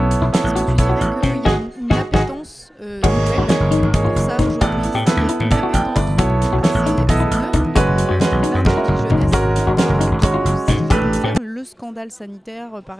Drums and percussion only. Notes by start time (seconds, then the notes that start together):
0.11 closed hi-hat
0.34 snare, closed hi-hat
0.56 closed hi-hat
0.78 kick, closed hi-hat
1.01 closed hi-hat
1.23 kick, snare, closed hi-hat
1.46 kick, snare
1.91 kick, snare
2.14 kick, snare
3.04 kick, crash, muted conga, low conga
3.15 low conga
3.26 closed hi-hat
3.38 low conga
3.49 snare, closed hi-hat, high conga, low conga
3.61 low conga
3.72 closed hi-hat
3.83 muted conga
3.94 kick, closed hi-hat, high conga, low conga
4.05 low conga
4.16 closed hi-hat
4.38 kick, snare, closed hi-hat, low conga
4.50 high conga
4.61 kick, closed hi-hat, muted conga, low conga
4.72 low conga
4.83 closed hi-hat
4.95 low conga
5.07 snare, closed hi-hat, high conga, low conga
5.17 low conga
5.29 closed hi-hat
5.40 muted conga
5.51 kick, closed hi-hat, high conga, low conga
5.62 low conga
5.74 kick, closed hi-hat
5.96 kick, closed hi-hat, low conga
6.07 high conga
6.18 kick, closed hi-hat, muted conga, low conga
6.30 low conga
6.42 snare, closed hi-hat
6.64 snare, closed hi-hat, high conga, low conga
6.75 low conga
6.87 closed hi-hat
6.98 muted conga
7.09 kick, closed hi-hat, high conga, low conga
7.20 low conga
7.32 closed hi-hat
7.53 kick, closed hi-hat, low conga
7.65 high conga
7.76 kick, closed hi-hat, muted conga
7.87 low conga
7.98 closed hi-hat
8.09 low conga
8.20 snare, closed hi-hat, high conga
8.31 low conga
8.44 closed hi-hat
8.65 kick, snare, high conga, low conga
8.77 low conga
8.88 high tom
8.99 mid tom, low conga
9.10 mid tom, low conga
9.21 floor tom, high conga
9.32 kick, closed hi-hat, muted conga, low conga
9.44 low conga
9.56 snare, closed hi-hat
9.66 low conga
9.77 snare, closed hi-hat, high conga, low conga
9.89 low conga
10.01 closed hi-hat
10.22 kick, closed hi-hat, high conga, low conga
10.34 low conga
10.46 closed hi-hat
10.68 kick, snare, closed hi-hat, low conga
10.79 high conga
10.90 kick, closed hi-hat, muted conga, low conga
11.02 low conga
11.13 closed hi-hat
11.24 low conga